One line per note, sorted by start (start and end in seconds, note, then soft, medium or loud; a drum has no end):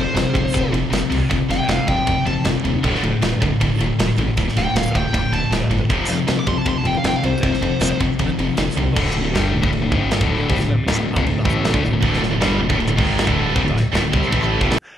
0.00 0.14 F2 medium
0.00 0.14 C3 medium
0.00 0.72 C5 medium
0.14 0.27 F1 loud
0.14 0.32 F2 medium
0.14 0.33 C3 medium
0.14 snare loud
0.14 ride medium
0.34 0.47 F1 medium
0.34 0.51 F2 medium
0.34 0.51 C3 medium
0.34 kick medium
0.34 ride medium
0.54 0.66 F1 medium
0.54 0.71 F2 medium
0.54 0.71 C3 medium
0.54 kick medium
0.54 ride loud
0.72 0.84 F1 loud
0.72 0.89 F2 medium
0.72 0.89 C3 medium
0.72 ride medium
0.90 1.04 F1 medium
0.90 1.08 F2 medium
0.90 1.08 C3 medium
0.90 snare loud
0.90 ride medium
1.10 1.23 C2 loud
1.10 1.28 F2 medium
1.10 1.28 C3 medium
1.10 ride medium
1.29 1.43 F1 medium
1.29 1.47 F2 medium
1.29 1.47 C3 medium
1.29 kick medium
1.29 ride medium
1.49 1.61 F1 loud
1.49 1.67 F2 medium
1.49 1.67 C3 medium
1.49 1.71 G5 loud
1.49 snare soft
1.49 ride medium
1.68 1.80 F1 medium
1.68 1.86 F2 medium
1.68 1.86 C3 medium
1.68 1.88 F5 medium
1.68 snare loud
1.68 ride medium
1.87 2.00 F1 medium
1.87 2.05 F2 medium
1.87 2.05 C3 medium
1.87 2.26 G5 medium
1.87 kick medium
1.87 ride medium
2.07 2.19 F1 medium
2.07 2.24 F2 medium
2.07 2.24 C3 medium
2.07 kick medium
2.07 ride medium
2.25 2.38 F1 medium
2.25 2.43 F2 medium
2.25 2.43 C3 medium
2.25 2.45 A5 loud
2.25 ride medium
2.44 2.57 F1 loud
2.44 2.62 F2 medium
2.44 2.62 C3 medium
2.44 snare loud
2.44 ride medium
2.64 2.77 D#1 medium
2.64 2.81 F2 medium
2.64 2.82 C3 medium
2.64 ride medium
2.83 2.96 D1 loud
2.83 3.01 D2 loud
2.83 3.02 A2 medium
2.83 3.02 D3 loud
2.83 kick loud
2.83 crash medium
2.95 snare soft
3.03 3.15 D1 loud
3.03 3.20 D2 medium
3.03 3.20 A2 medium
3.03 ride medium
3.22 3.34 D1 medium
3.22 3.39 D2 medium
3.22 3.39 A2 medium
3.22 snare loud
3.22 ride medium
3.42 3.53 D1 medium
3.42 3.59 D2 medium
3.42 3.59 A2 medium
3.42 kick medium
3.42 ride medium
3.61 3.73 D1 medium
3.61 3.78 D2 medium
3.61 3.78 A2 medium
3.61 kick medium
3.61 ride loud
3.80 3.92 D1 loud
3.80 3.97 D2 medium
3.80 3.98 A2 medium
3.80 ride medium
3.99 4.11 D1 medium
3.99 4.16 D2 medium
3.99 4.16 A2 medium
3.99 snare loud
3.99 ride loud
4.18 4.30 A1 medium
4.18 4.35 D2 medium
4.18 4.35 A2 medium
4.18 ride medium
4.37 4.49 D1 medium
4.37 4.55 D2 medium
4.37 4.55 A2 medium
4.37 kick loud
4.37 ride medium
4.48 snare soft
4.57 4.69 D1 loud
4.57 4.74 D2 medium
4.57 4.74 A2 medium
4.57 4.76 G5 medium
4.57 snare soft
4.57 ride medium
4.75 4.87 D1 medium
4.75 4.93 D2 medium
4.75 4.93 A2 medium
4.75 4.96 F5 medium
4.75 snare loud
4.75 ride medium
4.94 5.07 D1 medium
4.94 5.12 D2 medium
4.94 5.12 A2 medium
4.94 5.33 G5 medium
4.94 kick medium
4.94 ride medium
5.13 5.26 D1 medium
5.13 5.30 D2 medium
5.13 5.31 A2 medium
5.13 kick medium
5.13 ride medium
5.32 5.44 D1 loud
5.32 5.50 D2 medium
5.32 5.50 A2 medium
5.32 5.52 A5 loud
5.32 ride medium
5.51 5.63 D1 medium
5.51 5.69 D2 medium
5.51 5.69 A2 medium
5.51 snare loud
5.51 ride medium
5.70 5.82 G1 medium
5.70 5.88 D2 medium
5.70 5.88 A2 medium
5.70 ride medium
5.89 6.02 F1 medium
5.89 6.07 F2 medium
5.89 6.07 C3 medium
5.89 6.08 F3 loud
5.89 kick medium
5.89 ride medium
6.08 6.20 F1 loud
6.08 6.26 F2 medium
6.08 6.26 C3 medium
6.08 snare soft
6.08 ride medium
6.27 6.39 F1 medium
6.27 6.45 F2 medium
6.27 6.45 C3 medium
6.27 snare loud
6.27 ride medium
6.39 6.47 D6 loud
6.47 6.59 F1 medium
6.47 6.64 F2 medium
6.47 6.64 C3 medium
6.47 6.58 C6 medium
6.47 kick medium
6.47 ride medium
6.58 6.67 A5 loud
6.65 6.78 F1 medium
6.65 6.83 F2 medium
6.65 6.83 C3 medium
6.65 6.78 C6 medium
6.65 kick medium
6.65 ride medium
6.78 6.87 A5 medium
6.83 6.96 F1 loud
6.83 7.03 F2 medium
6.83 7.03 C3 medium
6.83 6.97 G5 medium
6.83 ride medium
6.97 7.06 F5 medium
7.04 7.16 F1 medium
7.04 7.22 F2 medium
7.04 7.22 C3 medium
7.04 7.16 G5 medium
7.04 snare loud
7.04 ride loud
7.16 7.24 F5 loud
7.23 7.35 C2 medium
7.23 7.41 F2 medium
7.23 7.41 C3 medium
7.23 7.99 C5 loud
7.23 ride medium
7.43 7.55 F1 loud
7.43 7.61 F2 medium
7.43 7.61 C3 medium
7.43 kick loud
7.43 ride medium
7.53 snare soft
7.62 7.74 F1 loud
7.62 7.79 F2 medium
7.62 7.80 C3 medium
7.62 ride medium
7.80 7.93 F1 loud
7.80 7.99 F2 medium
7.80 7.99 C3 medium
7.80 snare loud
7.80 ride medium
8.00 8.12 F1 medium
8.00 8.18 F2 medium
8.00 8.18 C3 medium
8.00 kick medium
8.00 ride medium
8.19 8.31 F1 loud
8.19 8.37 F2 medium
8.19 8.38 C3 medium
8.19 kick medium
8.19 ride loud
8.39 8.51 F1 medium
8.39 8.57 F2 medium
8.39 8.57 C3 medium
8.39 ride medium
8.57 8.70 F1 medium
8.57 8.75 F2 medium
8.57 8.75 C3 medium
8.57 snare loud
8.57 ride medium
8.77 8.89 C2 medium
8.77 8.94 F2 medium
8.77 8.95 C3 medium
8.77 ride medium
8.96 9.14 D1 medium
8.96 9.15 D2 medium
8.96 9.15 A2 loud
8.96 9.15 D3 loud
8.96 kick loud
8.96 crash loud
8.96 crash medium
9.06 snare soft
9.16 9.24 D1 medium
9.16 9.24 D2 medium
9.16 9.23 A2 medium
9.25 9.34 D1 medium
9.25 9.34 D2 medium
9.25 9.33 A2 medium
9.34 9.53 G1 loud
9.34 9.53 G2 medium
9.34 9.53 D3 loud
9.34 9.53 G3 loud
9.34 snare loud
9.34 crash medium
9.53 9.62 D1 medium
9.53 9.60 D2 medium
9.53 9.61 A2 medium
9.62 9.72 D1 medium
9.62 9.70 D2 medium
9.62 9.71 A2 loud
9.62 kick loud
9.72 9.82 D1 medium
9.72 9.81 D2 medium
9.72 9.81 A2 medium
9.72 crash medium
9.82 9.91 D1 medium
9.82 9.91 D2 medium
9.82 9.91 A2 medium
9.91 10.19 G#1 medium
9.91 10.20 G#2 medium
9.91 10.20 D#3 loud
9.91 10.20 G#3 medium
9.91 kick loud
10.11 snare loud
10.11 crash medium
10.20 10.47 D1 loud
10.20 10.49 D2 loud
10.20 10.49 A2 loud
10.20 10.49 D3 loud
10.20 kick loud
10.49 10.58 C2 medium
10.49 10.58 C3 loud
10.49 10.59 G3 loud
10.49 kick loud
10.49 crash medium
10.58 10.76 D1 medium
10.58 10.75 D2 medium
10.58 10.74 A2 medium
10.58 snare soft
10.87 10.96 D1 loud
10.87 10.97 D2 loud
10.87 10.97 A2 loud
10.87 snare loud
10.87 crash medium
10.97 11.15 D1 medium
10.97 11.13 D2 medium
10.97 11.13 A2 medium
11.16 11.25 F1 loud
11.16 11.25 F2 medium
11.16 11.25 C3 medium
11.16 kick loud
11.25 11.43 D1 medium
11.25 11.41 D2 medium
11.25 11.41 A2 medium
11.25 crash medium
11.45 11.72 A1 loud
11.45 11.73 A2 medium
11.45 11.73 E3 medium
11.45 11.73 A3 loud
11.45 kick loud
11.64 snare loud
11.64 crash medium
11.73 11.83 D2 loud
11.73 11.82 D3 loud
11.73 11.83 A3 loud
11.73 kick loud
11.83 11.92 D1 medium
11.83 11.92 D2 medium
11.83 11.92 A2 medium
11.93 12.02 D1 medium
11.93 12.01 D2 medium
11.93 12.02 A2 medium
12.02 12.20 D1 medium
12.02 12.21 D2 loud
12.02 12.21 A2 loud
12.02 12.22 D3 loud
12.02 kick loud
12.02 crash medium
12.13 snare soft
12.22 12.31 D1 loud
12.22 12.30 D2 medium
12.22 12.31 A2 medium
12.22 snare soft
12.31 12.40 D1 medium
12.31 12.40 D2 medium
12.31 12.40 A2 medium
12.40 12.58 G1 loud
12.40 12.59 G2 loud
12.40 12.59 D3 loud
12.40 12.59 G3 loud
12.40 snare loud
12.40 crash medium
12.59 12.68 D1 medium
12.59 12.68 D2 medium
12.59 12.69 A2 medium
12.69 12.77 D1 medium
12.69 12.78 D2 medium
12.69 12.78 A2 loud
12.69 kick loud
12.78 12.87 D1 medium
12.78 12.86 D2 medium
12.78 12.87 A2 medium
12.78 crash medium
12.87 12.97 D1 medium
12.87 12.96 D2 medium
12.87 12.97 A2 medium
12.97 13.25 G#1 loud
12.97 13.25 G#2 loud
12.97 13.26 D#3 loud
12.97 13.26 G#3 medium
12.97 kick loud
13.18 snare loud
13.18 crash medium
13.26 13.53 D1 loud
13.26 13.54 D2 medium
13.26 13.55 A2 loud
13.26 13.55 D3 loud
13.26 kick loud
13.54 13.64 C2 medium
13.54 13.64 C3 loud
13.54 13.64 G3 loud
13.54 kick loud
13.54 crash medium
13.64 13.83 D1 medium
13.64 13.80 D2 medium
13.64 13.80 A2 medium
13.77 snare soft
13.93 14.02 D1 loud
13.93 14.02 D2 medium
13.93 14.02 A2 loud
13.93 snare loud
13.93 crash medium
14.03 14.12 D1 medium
14.03 14.12 D2 medium
14.03 14.12 A2 medium
14.12 14.31 C2 medium
14.12 14.30 C3 medium
14.12 14.31 G3 medium
14.12 14.31 C4 loud
14.12 kick loud
14.31 14.59 A1 loud
14.31 14.60 A2 medium
14.31 14.60 E3 loud
14.31 14.60 A3 loud
14.31 kick loud
14.31 crash medium
14.60 14.69 G1 loud
14.60 14.69 G2 loud
14.60 14.69 D3 loud
14.60 kick loud
14.69 14.78 A1 loud
14.69 14.78 A2 loud
14.69 14.78 E3 medium
14.69 14.78 A3 loud
14.69 snare loud
14.69 crash medium